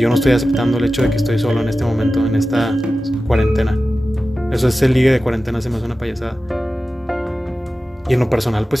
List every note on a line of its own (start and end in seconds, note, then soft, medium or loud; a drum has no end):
0.00 0.12 D4 medium
0.00 0.17 D5 medium
0.11 1.02 C#4 medium
0.11 0.19 D4 medium
0.11 0.52 C#5 medium
0.11 0.60 C#5 medium
0.11 kendang slap soft
0.11 kendang high medium
0.54 0.98 C#5 medium
0.54 kendang high medium
0.54 kendang low medium
0.76 kendang slap soft
0.99 4.31 A2 medium
0.99 1.55 C#5 medium
0.99 1.47 D5 medium
0.99 kendang low medium
1.04 2.02 D4 medium
1.23 kendang slap soft
1.49 2.07 A4 medium
1.49 1.98 D5 medium
1.49 kendang slap soft
1.73 kendang slap soft
2.00 3.15 C#4 medium
2.00 2.09 D4 soft
2.00 2.63 C#5 soft
2.00 2.52 C#5 medium
2.00 kendang low soft
2.27 kendang low medium
2.55 3.10 C#5 medium
2.55 kendang high medium
2.84 kendang high medium
3.14 kendang low medium
3.26 8.01 C#2 loud
3.34 8.10 A3 medium
3.34 8.09 A4 medium
3.34 8.10 A4 medium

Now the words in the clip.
yo no estoy aceptando el hecho de que estoy solo en este momento, en esta cuarentena. Eso es el ligue de cuarentena, se me hace una payasada. Y en lo personal, pues